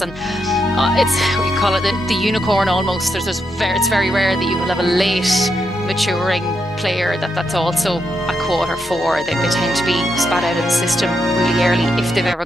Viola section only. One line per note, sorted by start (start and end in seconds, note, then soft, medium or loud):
0.00 2.27 D#4 medium
0.00 2.27 F#4 medium
2.31 5.66 E4 medium
2.31 7.44 G#4 medium
5.71 9.07 D#4 medium
7.48 9.07 A4 medium
9.31 9.71 F3 medium
9.31 10.96 C#4 medium
9.72 10.15 F#3 medium
10.15 11.81 F3 medium
11.00 11.85 D#4 medium
11.84 12.33 F3 medium
11.84 12.33 C#4 medium